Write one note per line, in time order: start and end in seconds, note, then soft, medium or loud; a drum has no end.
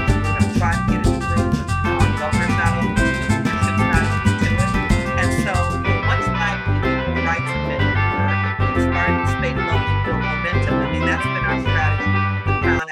0.07 0.33 G1 medium
0.07 0.17 D4 medium
0.07 0.53 D4 medium
0.07 0.18 G4 medium
0.07 0.53 G4 medium
0.07 0.23 A4 medium
0.07 muted steel-string acoustic guitar stroke medium
0.07 kick medium
0.07 closed hi-hat medium
0.07 muted conga medium
0.07 low conga soft
0.07 shekere medium
0.15 high conga medium
0.15 low conga soft
0.24 0.39 G4 medium
0.24 closed hi-hat soft
0.24 shekere soft
0.31 low conga medium
0.39 0.46 G2 medium
0.39 0.49 B3 medium
0.39 0.50 D4 medium
0.39 0.51 G4 medium
0.39 muted clean electric guitar stroke medium
0.39 closed hi-hat medium
0.39 high conga medium
0.39 low conga soft
0.39 shekere medium
0.49 shekere soft
0.55 0.68 G1 medium
0.55 snare medium
0.55 closed hi-hat medium
0.55 muted conga medium
0.64 high conga medium
0.64 low conga medium
0.72 0.97 B1 medium
0.72 0.87 G4 medium
0.72 closed hi-hat soft
0.72 low conga soft
0.72 shekere medium
0.88 0.97 B3 medium
0.88 0.98 D4 medium
0.88 0.99 G4 medium
0.88 1.19 A4 medium
0.88 kick medium
0.88 closed hi-hat soft
0.88 high conga medium
0.96 low conga medium
1.04 1.10 F1 medium
1.04 1.14 F3 medium
1.04 1.14 C4 medium
1.04 1.15 F4 medium
1.04 1.15 G4 medium
1.04 kick medium
1.04 closed hi-hat medium
1.04 muted conga medium
1.04 shekere medium
1.12 1.24 C2 medium
1.12 high conga medium
1.12 shekere soft
1.21 1.36 G4 medium
1.21 closed hi-hat soft
1.21 shekere soft
1.28 1.47 F1 medium
1.28 low conga medium
1.28 shekere soft
1.36 1.46 F3 medium
1.36 1.46 C4 medium
1.36 1.67 F4 medium
1.36 1.47 F4 medium
1.36 1.47 G4 medium
1.36 closed hi-hat soft
1.36 high conga medium
1.36 shekere medium
1.52 1.58 D2 medium
1.52 snare medium
1.52 closed hi-hat medium
1.52 muted conga medium
1.60 high conga medium
1.60 low conga medium
1.68 1.94 F1 medium
1.68 1.99 G4 medium
1.68 closed hi-hat soft
1.68 shekere medium
1.84 1.95 C4 medium
1.84 1.95 F4 medium
1.84 1.95 G4 medium
1.84 1.99 A4 medium
1.84 2.00 C5 medium
1.84 closed hi-hat soft
1.84 high conga medium
1.84 low conga soft
1.92 low conga medium
2.00 2.13 G1 medium
2.00 2.10 G3 medium
2.00 2.11 B3 medium
2.00 2.11 D4 medium
2.00 2.31 G4 medium
2.00 2.11 G4 medium
2.00 2.33 B4 medium
2.00 2.16 B4 medium
2.00 kick medium
2.00 closed hi-hat medium
2.00 muted conga medium
2.00 low conga soft
2.00 shekere medium
2.08 high conga medium
2.08 low conga soft
2.16 2.47 A4 medium
2.16 closed hi-hat soft
2.16 shekere soft
2.24 low conga medium
2.32 2.45 B1 medium
2.32 2.43 G3 medium
2.32 2.43 B3 medium
2.32 2.49 F4 medium
2.32 2.44 G4 medium
2.32 2.48 A4 medium
2.32 closed hi-hat soft
2.32 high conga medium
2.32 low conga soft
2.32 shekere medium
2.41 shekere soft
2.48 2.55 G1 medium
2.48 2.94 G4 medium
2.48 2.80 G4 medium
2.48 2.96 B4 medium
2.48 snare medium
2.48 closed hi-hat medium
2.48 muted conga medium
2.58 high conga medium
2.58 low conga medium
2.64 2.89 B1 medium
2.64 closed hi-hat medium
2.64 low conga soft
2.64 shekere medium
2.81 2.91 B3 medium
2.81 2.92 D4 medium
2.81 2.92 G4 medium
2.81 2.96 B4 medium
2.81 muted steel-string acoustic guitar stroke medium
2.81 closed hi-hat soft
2.81 high conga medium
2.89 low conga medium
2.96 3.03 C2 medium
2.96 3.07 E3 medium
2.96 3.07 C4 medium
2.96 3.08 E4 medium
2.96 3.27 G4 medium
2.96 3.08 G4 medium
2.96 3.26 C5 medium
2.96 3.28 C5 medium
2.96 kick medium
2.96 closed hi-hat medium
2.96 muted conga medium
2.96 shekere medium
3.04 3.24 C2 medium
3.04 high conga medium
3.04 shekere soft
3.14 closed hi-hat soft
3.14 shekere soft
3.21 low conga medium
3.21 shekere soft
3.28 3.42 C3 medium
3.28 3.38 E3 medium
3.28 3.39 C4 medium
3.28 3.40 E4 medium
3.28 3.34 F4 medium
3.28 3.40 G4 medium
3.28 3.35 A4 medium
3.28 closed hi-hat medium
3.28 high conga medium
3.28 shekere loud
3.45 3.76 E4 medium
3.45 3.76 G4 medium
3.45 3.61 A4 medium
3.45 snare medium
3.45 closed hi-hat medium
3.45 muted conga medium
3.53 high conga medium
3.53 low conga medium
3.61 3.74 G2 medium
3.61 3.77 G4 medium
3.61 closed hi-hat soft
3.61 shekere medium
3.77 3.84 A1 medium
3.77 3.87 E3 medium
3.77 3.88 C4 medium
3.77 3.93 F4 medium
3.77 3.93 G4 medium
3.77 3.89 G4 medium
3.77 3.95 A4 medium
3.77 closed hi-hat medium
3.77 high conga medium
3.77 low conga soft
3.85 low conga medium
3.93 4.19 G1 medium
3.93 4.04 B3 medium
3.93 4.04 D4 medium
3.93 4.24 G4 medium
3.93 4.04 G4 medium
3.93 4.09 A4 medium
3.93 4.25 B4 medium
3.93 kick medium
3.93 closed hi-hat medium
3.93 muted conga medium
3.93 shekere loud
4.01 high conga medium
4.01 shekere soft
4.09 4.24 G4 medium
4.09 closed hi-hat soft
4.09 low conga soft
4.09 shekere soft
4.17 low conga medium
4.25 4.32 G2 medium
4.25 4.35 B3 medium
4.25 4.36 D4 medium
4.25 4.41 G4 medium
4.25 4.56 B4 medium
4.25 4.42 B4 medium
4.25 closed hi-hat soft
4.25 high conga medium
4.25 shekere loud
4.29 4.37 G4 medium
4.41 4.54 G1 medium
4.41 4.72 B4 medium
4.41 4.75 D5 loud
4.41 snare medium
4.41 closed hi-hat medium
4.41 muted conga medium
4.41 low conga soft
4.50 high conga medium
4.50 low conga medium
4.57 4.83 B1 medium
4.57 4.73 G4 medium
4.57 closed hi-hat soft
4.57 low conga soft
4.57 shekere medium
4.67 low conga soft
4.67 shekere soft
4.73 4.83 B3 medium
4.73 4.84 D4 medium
4.73 4.88 G4 medium
4.73 4.85 G4 medium
4.73 5.05 A4 medium
4.73 4.89 B4 medium
4.73 kick medium
4.73 closed hi-hat soft
4.73 high conga medium
4.73 low conga soft
4.83 low conga medium
4.89 4.96 F1 medium
4.89 5.00 F3 medium
4.89 5.00 C4 medium
4.89 5.00 F4 medium
4.89 5.50 G4 medium
4.89 5.00 G4 medium
4.89 5.51 C5 medium
4.89 kick medium
4.89 closed hi-hat medium
4.89 muted conga medium
4.89 low conga soft
4.89 shekere medium
4.98 5.10 C2 medium
4.98 high conga medium
5.05 5.21 G4 medium
5.05 closed hi-hat soft
5.05 high conga soft
5.14 5.33 F1 medium
5.21 5.32 F3 medium
5.21 5.32 C4 medium
5.21 5.52 F4 medium
5.21 5.33 F4 medium
5.21 5.33 G4 medium
5.21 closed hi-hat soft
5.21 high conga medium
5.21 shekere medium
5.31 shekere soft
5.38 5.44 D2 medium
5.38 snare medium
5.38 closed hi-hat medium
5.38 high conga medium
5.47 shekere soft
5.54 5.79 F1 medium
5.54 5.84 G4 medium
5.54 closed hi-hat soft
5.54 low conga medium
5.54 shekere medium
5.62 shekere soft
5.70 5.80 F3 medium
5.70 5.81 C4 medium
5.70 5.81 F4 medium
5.70 5.82 G4 medium
5.70 closed hi-hat soft
5.70 low conga medium
5.70 shekere soft
5.84 5.93 G1 medium
5.84 5.96 G3 medium
5.84 5.96 B3 medium
5.84 5.97 D4 medium
5.84 5.97 G4 medium
5.84 6.00 B4 medium
5.84 6.17 B4 medium
5.84 6.02 D5 medium
6.03 6.16 G1 medium
6.03 6.32 C5 medium
6.03 6.35 E5 medium
6.17 6.28 G3 medium
6.17 6.28 B3 medium
6.17 6.29 D4 medium
6.17 6.29 G4 medium
6.17 6.33 A4 medium
6.26 6.58 B1 medium
6.34 6.50 B4 medium
6.34 6.50 D5 medium
6.51 6.81 G4 medium
6.51 6.84 B4 medium
6.66 6.79 G1 medium
6.66 6.76 G3 medium
6.66 6.77 D4 medium
6.66 6.78 G4 medium
6.82 7.02 C2 medium
6.82 6.93 E3 medium
6.82 6.93 C4 medium
6.82 6.93 E4 medium
6.82 7.13 G4 medium
6.82 6.93 G4 medium
6.82 6.98 A4 medium
6.82 7.16 C5 medium
6.99 7.29 B4 medium
7.07 7.32 E2 medium
7.14 7.24 E3 medium
7.14 7.25 C4 medium
7.14 7.26 G4 medium
7.14 7.45 B4 medium
7.14 7.49 D5 medium
7.14 muted steel-string acoustic guitar stroke medium
7.30 muted clean electric guitar stroke medium
7.39 7.51 C3 medium
7.46 7.77 A4 medium
7.46 7.78 C5 medium
7.55 7.74 D2 medium
7.63 7.73 E3 medium
7.63 7.74 C4 medium
7.63 7.74 E4 medium
7.63 7.74 G4 medium
7.78 7.91 G1 medium
7.78 7.89 G3 medium
7.78 7.90 B3 medium
7.78 7.90 D4 medium
7.78 7.94 G4 medium
7.78 7.90 G4 medium
7.78 7.95 B4 medium
7.78 7.96 B4 loud
7.94 8.07 G1 medium
7.94 8.25 F4 medium
7.94 8.26 G4 medium
7.94 8.29 A4 medium
8.10 8.20 G3 medium
8.10 8.21 B3 medium
8.10 8.21 D4 medium
8.10 8.22 G4 medium
8.18 8.50 G2 medium
8.28 8.43 G4 medium
8.28 8.42 G4 medium
8.28 8.44 B4 medium
8.43 8.48 G4 medium
8.43 8.59 A4 medium
8.43 8.51 B4 medium
8.59 8.65 G1 medium
8.59 8.69 G3 medium
8.59 8.70 B3 medium
8.59 8.90 C4 medium
8.59 8.70 D4 medium
8.59 8.75 G4 medium
8.59 8.92 G4 medium
8.59 8.71 G4 medium
8.75 9.00 F1 medium
8.75 8.85 C4 medium
8.75 8.86 F4 medium
8.75 8.86 G4 medium
8.75 8.91 A4 medium
8.75 muted steel-string acoustic guitar stroke medium
8.92 9.15 F4 medium
8.92 9.07 G4 medium
8.92 9.17 A4 medium
9.06 9.14 F2 medium
9.06 9.17 F3 medium
9.06 9.17 C4 medium
9.06 9.17 F4 medium
9.06 9.39 G4 medium
9.06 9.18 G4 medium
9.18 9.25 A4 medium
9.23 9.30 G1 medium
9.23 9.56 C4 medium
9.28 9.56 G4 medium
9.39 9.52 D2 medium
9.54 9.62 C2 medium
9.54 9.65 F3 medium
9.54 9.66 C4 medium
9.54 9.66 G4 medium
9.54 9.72 A4 medium
9.58 9.72 F4 medium
9.58 9.74 A4 medium
9.71 9.78 G1 loud
9.71 9.82 G3 medium
9.71 9.83 B3 medium
9.71 9.83 D4 medium
9.71 9.83 G4 medium
9.71 10.19 G4 medium
9.71 10.03 B4 medium
9.77 10.20 B4 medium
9.87 10.00 G1 medium
10.04 10.14 G3 medium
10.04 10.15 B3 medium
10.04 10.15 D4 medium
10.04 10.16 G4 medium
10.04 10.20 A4 medium
10.11 10.43 B1 medium
10.21 10.36 B4 medium
10.21 10.51 B4 medium
10.21 10.52 D5 medium
10.37 muted clean electric guitar stroke medium
10.53 10.65 G1 loud
10.53 10.62 G3 medium
10.53 10.63 B3 medium
10.53 10.63 D4 medium
10.53 10.98 G4 medium
10.53 10.64 G4 medium
10.53 10.99 C5 medium
10.68 10.87 C2 medium
10.68 10.79 E3 medium
10.68 10.79 C4 medium
10.68 10.80 E4 medium
10.68 10.80 G4 medium
10.68 10.84 A4 medium
10.85 11.16 B4 medium
10.92 11.18 E2 medium
11.00 11.11 C4 medium
11.00 11.11 E4 medium
11.00 11.12 G4 medium
11.00 11.05 C5 medium
11.00 11.07 E5 medium
11.00 muted steel-string acoustic guitar stroke medium
11.17 11.48 G4 medium
11.17 11.48 C5 medium
11.17 11.49 D5 medium
11.24 11.37 C3 medium
11.41 11.60 C2 medium
11.48 11.59 E3 medium
11.48 11.59 C4 medium
11.48 11.60 E4 medium
11.48 11.60 G4 medium
11.48 11.54 A4 medium
11.48 11.56 C5 medium
11.65 11.78 G1 loud
11.65 11.75 B3 medium
11.65 11.75 D4 medium
11.65 11.76 G4 medium
11.65 11.81 B4 medium
11.65 11.96 B4 medium
11.69 11.97 D5 medium
11.81 11.95 G1 medium
11.81 12.12 G4 medium
11.98 12.08 B3 medium
11.98 12.08 D4 medium
11.98 12.13 G4 medium
11.98 12.14 B4 medium
12.06 12.37 G2 medium
12.13 12.29 G4 medium
12.13 12.44 G4 medium
12.13 12.45 B4 medium
12.30 muted clean electric guitar stroke medium
12.46 12.52 G1 medium
12.46 12.56 B3 medium
12.46 12.56 D4 medium
12.46 12.62 G4 medium
12.46 12.57 G4 medium
12.61 12.79 F1 medium
12.61 12.72 F3 medium
12.61 12.72 C4 medium
12.61 12.73 F4 medium
12.61 12.79 G4 medium
12.61 12.73 G4 medium
12.61 12.77 A4 medium
12.61 12.79 C5 medium